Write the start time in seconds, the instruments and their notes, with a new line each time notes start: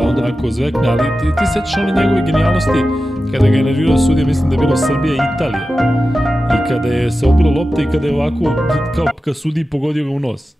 0.00 upright bass D#2, steel pan D#4 G4 A#4
0.38 upright bass D#2
0.74 upright bass A#1, steel pan D#4 G4 A#4 C5
0.87 steel pan C5
0.99 steel pan D#5
1.23 upright bass D#2
1.37 steel pan F5
1.47 upright bass D#3
1.73 steel pan G5
1.82 steel pan D#4 G4 A#4
1.94 upright bass G#1, steel pan C4 D#4 G#4 F5
2.32 upright bass G#1, steel pan D#5
2.45 steel pan D#5
2.67 upright bass D#2, steel pan C4 D#4 G#4 C5
3.16 upright bass G#1
3.39 upright bass G#2, steel pan C4 D#4 G#4
3.87 upright bass F1, steel pan C4 F4 A4
4.24 upright bass F1
4.58 upright bass C2, steel pan C4 F4 A4 A#4
4.71 steel pan C5
4.82 steel pan D#5
5.07 upright bass F1
5.19 steel pan F5
5.32 upright bass A1
5.54 steel pan G5
5.69 steel pan C4 F4 C5
5.78 upright bass A#1, steel pan D4 F4 A#4 F5
6.15 upright bass A#1, steel pan D#5
6.25 steel pan F5
6.50 upright bass F2, steel pan D4 F4 A#4 F5
7.00 upright bass A#1
7.24 upright bass D2, steel pan D4 F4 G4
7.72 upright bass D#2, steel pan D#4 G4 A#4
8.09 upright bass D#2
8.44 upright bass A#1, steel pan D#4 G4 A#4
8.57 steel pan C5
8.69 steel pan D#5
8.93 upright bass D#2
9.07 steel pan F5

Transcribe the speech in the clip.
pa onako bi... zvekne, ali ti, ti sećaš one njegove genijalnosti kada ga je nervirao sudija, mislim da je bilo Srbija i Italija I kada je se odbila lopta i kada je ovako, kao ka sudi pogodio ga u nos.